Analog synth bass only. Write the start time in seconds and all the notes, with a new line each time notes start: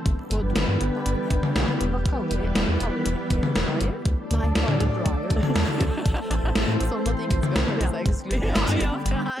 0.06 G1
0.31 G1
0.43 G1
0.56 G1
0.68 G2
0.81 G1
1.06 G1
1.31 G1
1.55 B1
1.81 E1
2.31 E1
2.43 E1
2.56 E1
2.68 E2
2.81 E1
3.06 E1
3.30 E1
3.55 E1
3.81 G1
4.05 D2
4.31 D2
4.43 D2
4.56 D2
4.68 D3
4.81 D2
5.06 D2
5.30 D2
5.55 E2
5.81 D2
6.06 A1
6.30 A1
6.43 A1
6.55 A1
6.68 A2
6.80 A1
7.06 A1
7.31 A1
7.55 C2
7.80 B1
8.06 G1
8.31 G1
8.43 G1
8.56 G1
8.68 G2
8.81 G1
9.05 G1